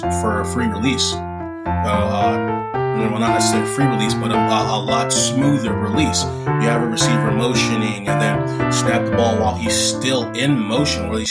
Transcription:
<<
  \new Staff \with { instrumentName = "Grand piano" } { \time 3/4 \key f \major \tempo 4 = 112 << { f''2~ f''8 r8 | a''4 f''4 g''4 | a''4 g''4 f''4 | e''8 d''8 c''8 bes'8 a'4 |
a'4 c''2 | \key a \minor d''4 e''4 d''4 | c''2 e''4 | } \\ { f'8 g'8 a'8 g'8 f'8 e'8 | f'8 c''8 bes'8 a'8 g'4 | f'8 g'4. a'4 | c'4 e'4 f'4 |
fis'4 e'4 d'4 | f'8 e'8 d'8 c'8 b4 | c'8 d'8 e'8 d'8 c'8 b8 | } >> }
  \new Staff \with { instrumentName = "Grand piano" } { \clef bass \time 3/4 \key f \major f,2~ f,8 r8 | f,8 g,8 a,4 c8 bes,8 | a,4 c8 bes,8 a,8 c8 | c8 bes,8 a,8 g,8 f,8 c8 |
d8 e8 d8 c8 bes,4 | \key a \minor d8 c8 b,8 a,8 g,8 f,8 | a,2 e,4 | }
>>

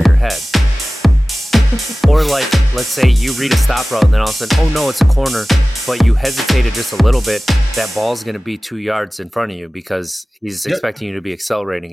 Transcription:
\new DrumStaff \with { instrumentName = "Drums" } \drummode { \time 4/4 \tempo 4 = 121 bd8 hho8 <hc bd>8 hho8 bd8 hho8 <hc bd>8 hho8 | bd8 hho16 hc16 <hc bd>8 hho8 bd16 hho16 hho8 <hc bd>8 hho8 | bd8 hho8 <hc bd>8 hho8 bd8 hho8 <hc bd>8 hho8 | bd8 hho16 hc16 <hc bd>8 hho8 bd16 hho16 hho8 <hc bd>8 hho8 |
r4 r4 r4 r4 | r4 r4 r4 r4 | }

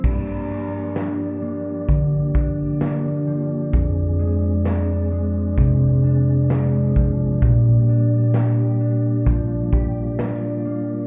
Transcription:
<<
  \new Staff \with { instrumentName = "Tonewheel organ" } { \time 4/4 \key g \minor \tempo 4 = 65 << { <d' d''>1~ | <d' d''>1~ | <d' d''>1 | } \\ { g'1 | aes'1 | g'2 f'2 | } >> }
  \new Staff \with { instrumentName = "Tonewheel organ" } { \time 4/4 \key g \minor << { bes1 | c'1 | bes1 | } \\ { f1~ | f1 | g1 | } >> }
  \new Staff \with { instrumentName = "Clean electric guitar" } { \time 4/4 \key g \minor g,8 bes8 d'8 bes8 d8 d'8 bes8 f8 | f,8 aes8 d'8 aes8 c8 d'8 aes8 f8 | bes,8 d'8 g'8 d'8 f8 g'8 d'8 bes8 | }
  \new DrumStaff \with { instrumentName = "Drums" } \drummode { \time 4/4 <cymc bd>4 <hh sn>4 <hh bd>8 bd8 <hh sn>4 | <hh bd>4 <hh sn>4 <hh bd>4 <hh sn>8 bd8 | <hh bd>4 <hh sn>4 <hh bd>8 bd8 <hh sn>4 | }
>>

